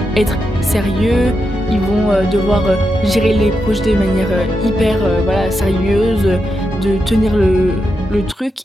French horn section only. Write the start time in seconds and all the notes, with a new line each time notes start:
0.00 F#4
0.55 E4
0.98 D#4
1.10 F#4
2.24 C#5
3.36 B4
4.48 A4
5.60 F4
6.15 C#4
6.58 G#4
6.72 F4
7.28 C#4
7.85 D#4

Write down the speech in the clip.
être sérieux, ils vont euh, devoir euh, gérer les projets de manière euh, hyper voilà, sérieuse, de tenir le, le, truc.